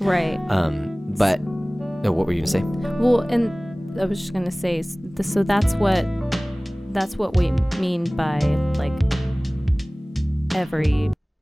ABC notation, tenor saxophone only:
X:1
M:4/4
L:1/16
Q:"Swing 16ths" 1/4=86
K:Ador
V:1 name="Tenor saxophone"
F3 E2 z4 z D3 z3 | D3 E2 z8 z3 | E3 D2 z4 z C3 z3 | C3 A,2 z8 z3 |]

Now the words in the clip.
Right. Um, but no, what were you gonna say? Well, and I was just gonna say, so that's what that's what we mean by like every